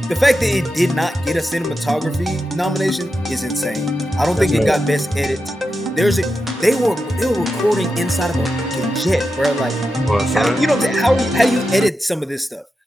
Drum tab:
HH |xxoxxxoxxxoxxxox|xxoxxxoxxxoxxxox|xxoxxxoxxxoxxxox|xxoxxxoxxxoxxxox|
CP |----------------|----------------|----------------|----x-x-----x---|
T2 |-o-o-----o------|-o-------o------|-o-o-----o------|-o-------o------|

HH |xxoxxxoxxxoxxxox|xxoxxxoxxxoxxxox|
CP |-x--x-------x---|----x-x-----x---|
T2 |-o-o-----o------|-o-------o------|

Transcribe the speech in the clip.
The fact that it did not get a cinematography nomination is insane. I don't That's think right. it got best edit. There's a they were they were recording inside of a fucking jet, bro. Like well, how, you know what I'm saying? How you, how do you edit some of this stuff?